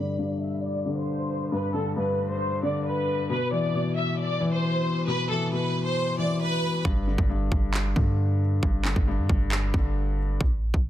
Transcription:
0.00 0.17 G2 medium
0.00 0.84 D3 medium
0.00 0.38 D5 medium
0.18 1.29 G2 medium
0.41 0.61 E5 medium
0.63 0.94 D5 medium
0.85 1.73 D3 medium
0.96 1.48 C5 medium
1.52 1.95 G2 medium
1.52 1.72 B4 loud
1.74 2.62 D3 medium
1.74 1.94 A4 medium
1.96 3.07 G2 medium
1.96 2.27 B4 medium
2.29 2.61 C5 medium
2.63 3.30 D3 medium
2.63 2.83 D5 medium
2.85 3.27 B4 medium
3.29 3.73 B2 medium
3.29 3.50 B4 loud
3.52 4.39 E3 medium
3.52 3.93 D5 medium
3.74 4.85 B2 medium
3.96 4.16 E5 medium
4.18 4.50 D5 medium
4.41 5.28 E3 medium
4.52 5.04 C5 medium
5.07 5.50 B2 medium
5.07 5.28 B4 loud
5.29 6.17 E3 medium
5.29 5.50 A4 medium
5.52 6.63 B2 medium
5.52 5.83 B4 medium
5.85 6.16 C5 medium
6.18 6.85 E3 medium
6.18 6.39 D5 medium
6.41 6.82 B4 medium
6.85 7.17 G1 loud
6.85 7.28 G2 medium
6.85 kick loud
7.07 7.95 D3 medium
7.18 7.50 G1 loud
7.18 kick loud
7.29 8.41 G2 medium
7.52 7.94 G1 loud
7.52 kick loud
7.74 clap loud
7.96 8.60 G2 loud
7.96 8.84 D3 medium
7.96 kick medium
8.63 8.95 G1 loud
8.63 9.06 G2 medium
8.63 kick loud
8.85 9.73 D3 medium
8.85 clap medium
8.96 9.20 G1 loud
8.96 kick medium
9.08 10.18 G2 medium
9.18 9.29 G2 loud
9.29 9.72 G1 loud
9.29 kick loud
9.52 clap loud
9.74 10.38 G1 loud
9.74 10.41 D3 medium
9.74 kick medium
10.41 10.73 A1 loud
10.41 kick loud
10.74 10.89 A1 loud
10.74 kick medium

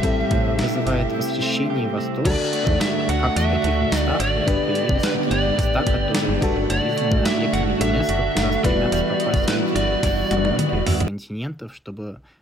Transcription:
0.00 0.24 A1 loud
0.00 2.21 C3 medium
0.00 2.21 G3 medium
0.00 2.26 G3 medium
0.00 2.22 A3 medium
0.00 0.30 C4 medium
0.00 2.21 C4 medium
0.00 0.58 E4 medium
0.00 2.22 E4 medium
0.00 0.86 G4 medium
0.00 2.22 G4 medium
0.00 1.66 E5 medium
0.00 kick loud
0.00 closed hi-hat loud
0.04 2.22 A4 medium
0.31 0.62 A1 loud
0.31 1.41 C4 medium
0.31 kick medium
0.31 closed hi-hat medium
0.59 1.13 E4 medium
0.59 snare loud
0.59 closed hi-hat medium
0.87 1.07 G1 loud
0.87 1.69 G4 medium
0.87 closed hi-hat medium
1.15 2.31 E4 medium
1.42 1.97 C4 medium
1.70 2.31 G4 medium
1.98 2.25 C4 medium
2.24 2.36 D2 loud
2.24 8.60 D3 medium
2.24 2.52 A3 medium
2.24 4.46 A3 medium
2.24 4.43 D4 medium
2.24 4.44 F#4 medium
2.24 4.46 F#4 medium
2.24 4.44 A4 medium
2.24 2.77 D5 loud
2.24 kick loud
2.24 closed hi-hat loud
2.24 crash loud
2.53 3.91 A3 medium
2.53 closed hi-hat medium
2.67 2.78 E2 medium
2.67 kick medium
2.81 3.36 D4 medium
2.81 3.10 E5 loud
2.81 snare loud
2.81 closed hi-hat medium
2.81 tambourine medium
3.09 3.30 D2 medium
3.09 3.63 F#4 medium
3.09 3.35 F#5 loud
3.09 closed hi-hat medium
3.37 3.57 E2 loud
3.37 4.20 D4 medium
3.37 3.99 E5 loud
3.37 closed hi-hat loud
3.64 3.85 D2 medium
3.64 4.53 F#4 medium
3.64 closed hi-hat medium
3.92 4.13 D2 medium
3.92 4.47 A3 medium
3.92 snare loud
3.92 closed hi-hat medium
3.92 tambourine medium
3.99 4.20 D5 loud
4.20 4.41 G#1 medium
4.20 5.03 D4 medium
4.20 5.06 D5 loud
4.20 closed hi-hat medium
4.47 4.58 G1 loud
4.47 6.40 B3 medium
4.47 4.75 B3 medium
4.47 6.38 D4 medium
4.47 6.40 G4 medium
4.47 6.38 G4 medium
4.47 6.39 B4 medium
4.47 kick loud
4.47 closed hi-hat medium
4.75 6.13 B3 medium
4.75 closed hi-hat medium
4.89 5.00 F#1 medium
4.89 kick medium
5.03 5.59 D4 medium
5.03 5.11 B4 medium
5.03 snare loud
5.03 closed hi-hat medium
5.03 tambourine medium
5.31 5.52 G1 loud
5.31 5.86 G4 medium
5.31 6.11 D5 medium
5.31 closed hi-hat medium
5.59 5.80 A1 loud
5.59 7.25 D4 medium
5.59 kick loud
5.59 closed hi-hat loud
5.87 6.08 G1 medium
5.87 6.48 G4 medium
5.87 kick loud
5.87 closed hi-hat medium
6.15 6.42 B3 medium
6.15 snare loud
6.15 closed hi-hat loud
6.15 tambourine medium
6.28 6.39 G1 medium
6.41 6.53 F#1 medium
6.41 6.69 A3 medium
6.41 8.62 A3 medium
6.41 7.78 D4 medium
6.41 7.78 F#4 medium
6.41 11.08 F#4 medium
6.41 7.79 A4 medium
6.41 kick loud
6.41 closed hi-hat medium
6.56 6.66 G1 loud
6.70 6.80 F#1 loud
6.70 6.97 A3 medium
6.70 7.25 D5 loud
6.70 closed hi-hat medium
6.98 8.36 A3 medium
6.98 closed hi-hat medium
7.12 7.22 A1 medium
7.12 kick loud
7.25 7.80 D4 medium
7.25 7.54 E5 loud
7.25 snare loud
7.25 closed hi-hat medium
7.25 tambourine medium
7.53 7.74 F#1 medium
7.53 8.09 F#4 medium
7.53 7.61 F#5 loud
7.53 closed hi-hat medium
7.81 8.02 A1 loud
7.81 8.64 D4 medium
7.81 8.70 D4 medium
7.81 8.64 F#4 soft
7.81 8.65 A4 medium
7.81 8.60 E5 loud
7.81 closed hi-hat loud
8.09 8.30 F#1 medium
8.09 8.95 F#4 medium
8.09 closed hi-hat medium
8.37 8.57 F#1 medium
8.37 8.70 A3 medium
8.37 snare loud
8.37 closed hi-hat medium
8.37 tambourine medium
8.63 8.85 E1 loud
8.63 11.08 E3 medium
8.63 10.82 G3 medium
8.63 8.91 G3 medium
8.63 11.08 G3 medium
8.63 10.82 B3 medium
8.63 10.83 E4 medium
8.63 10.83 F#4 medium
8.63 10.83 B4 medium
8.63 9.50 D5 loud
8.63 kick loud
8.63 closed hi-hat medium
8.92 9.03 E1 loud
8.92 11.08 G3 medium
8.92 closed hi-hat loud
9.20 10.58 B3 medium
9.20 closed hi-hat medium
9.34 9.44 F#1 medium
9.34 kick medium
9.34 closed hi-hat medium
9.48 10.02 E4 medium
9.48 9.55 B4 medium
9.48 snare loud
9.48 closed hi-hat medium
9.48 tambourine medium
9.75 9.96 G1 medium
9.75 10.31 F#4 medium
9.75 10.55 D5 medium
9.75 closed hi-hat medium
10.03 10.24 F#1 loud
10.03 10.85 E4 medium
10.03 kick medium
10.03 snare medium
10.03 closed hi-hat loud
10.31 10.52 F#1 medium
10.31 11.08 F#4 medium
10.31 closed hi-hat medium
10.31 high tom medium
10.45 high tom medium
10.59 11.08 B3 medium
10.59 closed hi-hat medium
10.59 mid tom medium
10.73 10.83 E1 medium
10.87 10.97 E2 medium
10.87 11.08 E4 medium
10.87 floor tom loud
10.87 open hi-hat medium
11.00 11.08 D#2 medium
11.00 closed hi-hat medium
11.00 floor tom loud

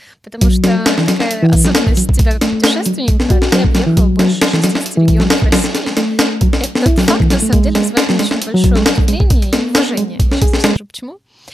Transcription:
0.41 0.63 F#3 medium
0.41 kick loud
0.41 closed hi-hat medium
0.64 0.75 F#3 medium
0.64 snare soft
0.64 closed hi-hat medium
0.86 snare loud
0.86 closed hi-hat medium
0.98 1.05 E3 medium
0.98 snare soft
1.08 1.13 F#3 medium
1.08 snare soft
1.08 closed hi-hat medium
1.20 snare soft
1.31 closed hi-hat medium
1.42 1.63 E3 medium
1.53 kick medium
1.53 closed hi-hat medium
1.64 1.72 F#3 medium
1.64 snare soft
1.75 snare loud
1.75 closed hi-hat medium
1.87 kick medium
1.97 2.02 F#3 medium
1.97 closed hi-hat medium
2.09 kick medium
2.19 kick loud
2.19 closed hi-hat medium
2.31 closed hi-hat soft
2.41 2.85 A3 medium
2.41 snare medium
2.41 closed hi-hat medium
2.64 snare loud
2.64 closed hi-hat medium
2.86 2.91 F#3 medium
2.86 closed hi-hat medium
3.08 kick medium
3.08 closed hi-hat medium
3.20 3.30 B3 medium
3.20 snare soft
3.30 3.52 F#4 medium
3.30 kick medium
3.30 closed hi-hat medium
3.42 snare soft
3.52 3.61 F#3 loud
3.52 snare loud
3.52 closed hi-hat medium
3.64 kick medium
3.75 3.80 F#3 medium
3.75 snare soft
3.75 closed hi-hat medium
3.87 3.96 E3 medium
3.97 4.18 F#3 medium
3.97 kick loud
3.97 closed hi-hat medium
4.19 4.31 F#3 medium
4.19 snare soft
4.19 closed hi-hat medium
4.42 snare loud
4.42 closed hi-hat medium
4.53 4.61 E3 medium
4.53 snare soft
4.64 4.69 F#3 medium
4.64 snare soft
4.64 closed hi-hat medium
4.75 snare soft
4.86 closed hi-hat medium
4.97 5.19 E3 medium
5.08 kick medium
5.08 closed hi-hat medium
5.20 5.27 F#3 medium
5.20 snare soft
5.30 snare loud
5.30 closed hi-hat medium
5.42 kick medium
5.52 5.58 F#3 medium
5.52 snare medium
5.52 closed hi-hat medium
5.64 snare soft
5.75 snare soft
5.75 closed hi-hat medium
5.86 snare soft
5.97 6.40 A3 medium
5.97 snare medium
5.97 closed hi-hat medium
6.19 snare loud
6.19 closed hi-hat medium
6.41 6.47 F#3 medium
6.41 kick medium
6.41 closed hi-hat medium
6.53 snare soft
6.64 closed hi-hat medium
6.75 6.85 B3 medium
6.75 snare soft
6.86 6.97 E4 medium
6.86 kick medium
6.86 closed hi-hat medium
6.98 7.05 F#3 medium
6.98 snare soft
7.08 7.20 A3 medium
7.08 snare loud
7.08 closed hi-hat medium
7.20 7.28 E3 medium
7.20 kick medium
7.30 7.36 F#3 medium
7.30 snare soft
7.30 closed hi-hat medium
7.42 7.50 A3 medium
7.53 7.74 G#3 medium
7.53 kick loud
7.53 closed hi-hat medium
7.75 7.86 G#3 medium
7.75 snare soft
7.75 closed hi-hat medium
7.97 snare loud
7.97 closed hi-hat medium
8.09 8.17 F#3 medium
8.09 snare soft
8.19 8.25 G#3 medium
8.19 snare soft
8.19 closed hi-hat medium
8.31 snare soft
8.42 closed hi-hat medium
8.54 8.75 F#3 loud
8.64 kick medium
8.64 closed hi-hat medium
8.76 8.83 G#3 medium
8.76 snare soft
8.86 snare loud
8.86 closed hi-hat medium
8.98 kick medium
9.08 9.14 G#3 medium
9.08 closed hi-hat medium
9.20 kick medium
9.30 kick loud
9.30 closed hi-hat medium
9.42 closed hi-hat soft
9.53 9.96 B3 medium
9.53 snare medium
9.53 closed hi-hat medium
9.75 snare loud
9.75 closed hi-hat medium
9.97 10.02 G#3 medium
9.97 closed hi-hat medium
10.20 kick medium
10.20 closed hi-hat medium
10.31 10.41 C#4 medium
10.31 snare soft
10.42 10.63 G#4 medium
10.42 kick medium
10.42 closed hi-hat medium
10.53 snare soft
10.64 10.72 G#3 loud
10.64 snare loud
10.64 closed hi-hat medium

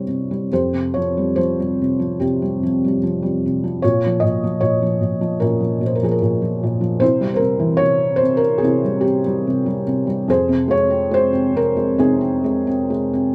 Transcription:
0.00 0.08 C3 soft
0.00 0.31 G3 soft
0.00 0.48 E4 soft
0.00 0.52 C5 medium
0.00 0.53 C#5 medium
0.08 0.50 C3 soft
0.31 0.51 G3 soft
0.52 3.80 F2 soft
0.52 2.17 G4 soft
0.52 0.96 C5 medium
0.73 1.80 C3 soft
0.94 1.36 F3 soft
0.94 1.37 C#5 medium
1.17 1.58 G3 soft
1.36 1.98 F3 soft
1.36 2.23 C5 medium
1.60 2.41 G3 soft
1.81 2.19 C3 soft
2.00 2.62 F3 soft
2.20 3.44 C3 soft
2.20 3.79 C4 soft
2.20 2.98 G4 soft
2.42 2.83 G3 soft
2.63 3.02 F3 soft
2.84 3.21 G3 soft
3.03 3.62 F3 soft
3.23 3.81 G3 soft
3.46 3.83 C3 soft
3.64 3.83 F3 soft
3.82 4.22 A#2 medium
3.82 5.37 F4 soft
3.82 4.24 C#5 medium
4.06 4.42 F3 soft
4.20 4.60 A#2 soft
4.20 4.62 D#5 medium
4.44 4.81 F3 soft
4.61 5.00 A#2 soft
4.61 5.43 C#5 medium
4.82 5.20 F3 soft
5.01 5.40 A#2 soft
5.21 5.59 F3 soft
5.40 5.80 A#2 medium
5.40 6.97 C#4 soft
5.40 5.83 A#4 medium
5.61 6.01 F3 soft
5.81 6.21 A#2 soft
5.86 5.95 C5 soft
5.95 6.04 A#4 soft
6.03 6.40 F3 soft
6.03 6.13 G#4 medium
6.11 6.21 A#4 medium
6.22 6.62 A#2 soft
6.42 6.79 F3 soft
6.63 7.01 A#2 soft
6.81 7.00 F3 soft
7.00 7.39 C3 medium
7.00 8.60 E4 medium
7.00 7.32 C5 medium
7.21 8.80 G3 soft
7.34 7.80 A#4 medium
7.34 7.41 C5 medium
7.41 7.80 C3 soft
7.59 9.21 E3 medium
7.77 8.21 C#5 medium
7.82 8.21 C3 medium
8.16 8.40 C5 medium
8.22 8.61 C3 soft
8.37 8.61 A#4 medium
8.58 9.04 G#4 medium
8.63 9.03 C3 medium
8.63 10.25 E4 soft
8.84 9.25 G3 soft
9.01 9.46 C3 soft
9.01 9.81 G4 medium
9.26 9.65 G3 soft
9.47 9.86 C3 soft
9.66 10.05 G3 soft
9.87 10.27 C3 medium
10.07 10.27 G3 soft
10.28 13.34 F2 medium
10.28 11.95 G#4 medium
10.28 10.72 C5 medium
10.49 11.53 C3 medium
10.68 11.10 G#3 soft
10.68 11.14 C#5 medium
10.90 11.31 C4 soft
11.11 11.75 G#3 medium
11.11 11.57 C5 medium
11.33 12.19 C4 soft
11.55 11.97 C3 soft
11.55 12.01 A#4 medium
11.77 12.43 G#3 soft
11.98 13.34 C3 medium
11.98 13.34 D#4 soft
11.98 13.30 G#4 medium
12.21 12.65 C4 soft
12.44 12.89 G#3 soft
12.67 13.12 C4 soft
12.90 13.34 G#3 medium
13.13 13.34 C4 soft

